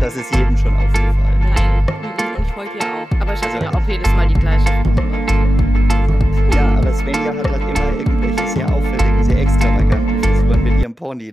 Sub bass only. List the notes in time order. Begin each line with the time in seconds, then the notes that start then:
0.34 G1
1.57 G1
2.37 D1
4.05 G1
4.35 G1
4.85 G1
5.29 G1
6.52 G1
7.75 D1
8.99 G1
9.30 G1
9.79 G1
10.23 G1